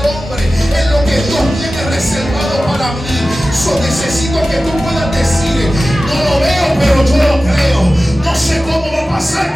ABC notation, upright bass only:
X:1
M:4/4
L:1/8
Q:"Swing" 1/4=177
K:C#m
V:1 name="Upright bass" clef=bass
G,,,2 E,,,2 B,,,2 G,,,2 | F,,2 E,,2 A,,2 F,,2 | C,,2 E,,2 B,,,2 D,, z | C,,2 A,,,2 F,,,2 E,,,2 |
G,,,2 C,,2 ^B,,,2 D,,2 | C,,8- | C,,8 |]